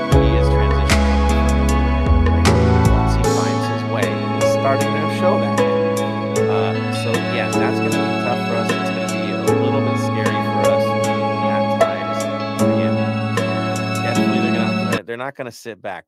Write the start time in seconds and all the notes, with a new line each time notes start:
Already playing: C#3 G#3 B3 E4 B4 C#6
0.11 C#2 C#3 C#4 E4 G#4 B4 G#5, kick, closed hi-hat
0.71 cross-stick
0.90 C#2 G#3 E5, clap, closed hi-hat
1.29 G#3 B3 E4, closed hi-hat
1.49 closed hi-hat
1.68 B3, closed hi-hat
2.06 E2, kick
2.26 cross-stick
2.46 A2 E3 C#4 F#4 G4 A#4 B4 F#5 A5, clap, closed hi-hat
2.54 B4
2.85 A1 F#4, kick, closed hi-hat
3.24 A2 B3 C#4 G#4 A4 C#5 G#5 C#6, closed hi-hat, crash
3.63 C#4
4.02 G#3 C#4 E4, cross-stick, closed hi-hat
4.41 C#5, closed hi-hat
4.80 G#3 C#4 E4, closed hi-hat
5.19 G#3
5.58 G#3 C#4 E4 B4, cross-stick, closed hi-hat
5.97 E4, closed hi-hat
6.36 A2 A4 F#5 E6, closed hi-hat
6.75 B3
6.95 C#4
7.14 F#3 C#4 E4, cross-stick, closed hi-hat
7.53 A3 E4 G#4, closed hi-hat
7.92 F#3 C#4 E4, closed hi-hat
8.31 F#3
8.69 F#3 C#4 E4, cross-stick, closed hi-hat
9.09 E4, closed hi-hat
9.47 A2 B3 C#4 G#4 A4 G#5 C#6, closed hi-hat
9.87 C#4
10.26 G#3 C#4 E4, cross-stick, closed hi-hat
10.64 C#5, closed hi-hat
11.04 G#3 C#4 E4, closed hi-hat
11.42 G#3
11.81 G#3 C#4 E4 E5, cross-stick, closed hi-hat
12.20 D4, closed hi-hat
12.40 E4
12.59 A2 G#3 A3 E4 C#5 F#5 E6, closed hi-hat
12.98 C#4
13.37 F#3 C#4 E4, cross-stick, closed hi-hat
13.76 closed hi-hat
13.95 closed hi-hat
14.15 F#3 G#3 A3 C#4 E4, closed hi-hat
14.54 F#3
14.92 F#3 C#4 E4, cross-stick, closed hi-hat